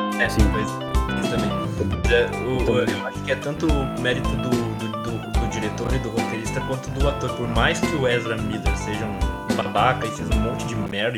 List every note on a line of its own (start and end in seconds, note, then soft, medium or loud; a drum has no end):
0.00 0.15 G#2 loud
0.00 0.36 G#3 medium
0.00 0.39 C4 medium
0.00 0.36 F4 medium
0.00 0.11 C5 medium
0.00 0.13 C5 medium
0.12 0.40 G4 medium
0.12 0.36 C5 medium
0.12 closed hi-hat medium
0.25 0.36 G#1 medium
0.39 0.60 C2 loud
0.39 2.01 C3 medium
0.39 2.01 E4 medium
0.39 0.67 G4 medium
0.39 0.53 A4 medium
0.39 0.94 B4 medium
0.39 kick loud
0.39 closed hi-hat loud
0.54 0.81 C5 medium
0.68 2.01 G4 medium
0.68 closed hi-hat medium
0.81 0.96 D5 medium
0.94 2.03 G3 medium
0.94 2.04 A4 medium
0.94 1.08 C5 medium
0.94 kick medium
0.94 closed hi-hat medium
1.08 1.19 C2 medium
1.08 1.22 B4 medium
1.22 1.48 D3 medium
1.22 1.50 E5 medium
1.22 snare medium
1.35 1.56 C2 medium
1.35 snare medium
1.48 1.76 E3 medium
1.48 1.65 D5 medium
1.64 1.79 C5 medium
1.64 mid tom medium
1.76 2.04 F3 medium
1.76 1.93 B4 medium
1.76 mid tom medium
1.91 2.05 D5 medium
1.91 floor tom loud
2.04 2.46 G1 medium
2.04 3.69 G3 medium
2.04 2.58 D4 medium
2.04 2.33 F4 medium
2.04 2.20 G4 medium
2.04 2.87 B4 medium
2.04 kick medium
2.04 closed hi-hat medium
2.20 2.32 A4 medium
2.33 3.67 F4 medium
2.33 2.60 G4 medium
2.33 closed hi-hat medium
2.46 2.67 F1 medium
2.59 3.66 D4 medium
2.59 2.87 B4 medium
2.59 kick medium
2.59 closed hi-hat soft
2.87 2.98 G2 medium
2.87 3.01 G4 medium
2.87 3.67 B4 medium
2.87 snare medium
2.87 closed hi-hat medium
3.00 3.15 B4 medium
3.15 3.36 G1 loud
3.15 3.70 D3 medium
3.15 3.29 A4 medium
3.15 closed hi-hat soft
3.29 3.42 B4 medium
3.42 3.56 D5 medium
3.42 closed hi-hat soft
3.56 3.66 E2 medium
3.56 3.69 B4 medium
3.69 4.01 A1 medium
3.69 4.79 A2 medium
3.69 3.98 E5 medium
3.69 kick loud
3.69 closed hi-hat medium
3.97 5.35 E4 medium
3.97 4.25 D5 medium
3.97 closed hi-hat medium
4.12 4.43 A1 medium
4.24 5.32 A3 medium
4.24 4.38 C5 medium
4.24 kick medium
4.24 closed hi-hat medium
4.39 4.53 E5 medium
4.52 4.75 A1 medium
4.52 5.36 A4 medium
4.52 4.66 C5 medium
4.52 snare loud
4.52 closed hi-hat medium
4.66 4.81 A4 medium
4.79 5.35 A2 medium
4.79 4.93 C5 medium
4.79 closed hi-hat medium
4.94 5.09 D5 medium
5.07 5.19 A1 loud
5.07 5.23 E5 medium
5.07 closed hi-hat medium
5.23 5.36 F5 medium
5.34 5.77 G1 medium
5.34 6.44 G3 medium
5.34 5.90 C4 medium
5.34 5.64 E4 medium
5.34 5.50 G4 medium
5.34 6.18 B4 medium
5.34 kick loud
5.34 closed hi-hat medium
5.51 5.65 A4 medium
5.62 7.02 E4 medium
5.62 5.93 G4 medium
5.62 closed hi-hat medium
5.77 5.98 B1 medium
5.90 7.01 C4 medium
5.90 6.19 B4 medium
5.90 kick medium
5.90 closed hi-hat medium
6.17 6.29 G2 medium
6.17 6.33 G4 medium
6.17 6.98 B4 medium
6.17 snare medium
6.17 closed hi-hat medium
6.33 6.46 B4 medium
6.44 6.67 G1 loud
6.44 7.01 G3 medium
6.44 6.60 A4 medium
6.44 closed hi-hat medium
6.61 6.74 B4 medium
6.72 6.87 D5 medium
6.72 closed hi-hat medium
6.87 6.98 G1 medium
6.87 7.01 C5 medium
7.00 7.32 F1 medium
7.00 8.69 F3 medium
7.00 7.55 A3 medium
7.00 7.29 E4 medium
7.00 8.67 F4 medium
7.00 7.29 E5 medium
7.00 kick loud
7.00 closed hi-hat medium
7.04 7.85 A4 medium
7.28 8.65 E4 medium
7.28 7.56 D5 medium
7.28 closed hi-hat medium
7.43 7.75 A1 medium
7.56 8.64 A3 medium
7.56 7.70 C5 medium
7.56 kick medium
7.56 closed hi-hat medium
7.70 7.84 E5 medium
7.82 8.05 F1 medium
7.82 8.64 B4 medium
7.82 7.98 C5 medium
7.82 snare loud
7.82 closed hi-hat medium
7.98 8.10 A4 medium
8.10 8.64 C3 medium
8.10 8.25 C5 medium
8.10 closed hi-hat soft
8.25 8.39 D5 medium
8.38 8.50 F1 loud
8.38 8.53 E5 medium
8.38 closed hi-hat medium
8.53 8.67 F5 medium
8.66 9.09 G1 medium
8.66 10.31 G3 medium
8.66 9.20 D4 medium
8.66 8.94 F4 medium
8.66 8.80 G4 medium
8.66 9.47 B4 medium
8.66 kick loud
8.66 closed hi-hat medium
8.81 8.94 A4 medium
8.93 10.30 F4 medium
8.93 9.22 G4 medium
8.93 closed hi-hat medium
9.09 9.30 F1 medium
9.21 10.29 D4 medium
9.21 9.50 B4 medium
9.21 kick medium
9.21 closed hi-hat medium
9.49 9.61 G2 medium
9.49 9.63 G4 medium
9.49 10.29 B4 medium
9.49 snare loud
9.49 closed hi-hat medium
9.63 9.75 B4 medium
9.75 10.00 G1 loud
9.75 10.32 D3 medium
9.75 9.90 A4 medium
9.75 closed hi-hat medium
9.90 10.02 B4 medium
10.02 10.16 D5 medium
10.02 closed hi-hat medium
10.16 10.30 E2 medium
10.16 10.31 B4 medium
10.31 10.64 A1 medium
10.31 10.86 A2 medium
10.31 10.86 A3 medium
10.31 10.59 E4 medium
10.31 10.86 F4 medium
10.31 10.86 A4 medium
10.31 10.60 E5 medium
10.31 kick loud
10.31 closed hi-hat medium
10.60 10.86 E4 medium
10.60 10.86 D5 medium
10.60 closed hi-hat medium
10.74 10.86 A1 medium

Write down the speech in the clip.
É, Sim. pois é, isso também. É, o- Eu eu acho que é tanto o mérito do, do, do, do diretor e do roteirista quanto do ator. Por mais que o Ezra Miller seja um babaca e fez um monte de merda,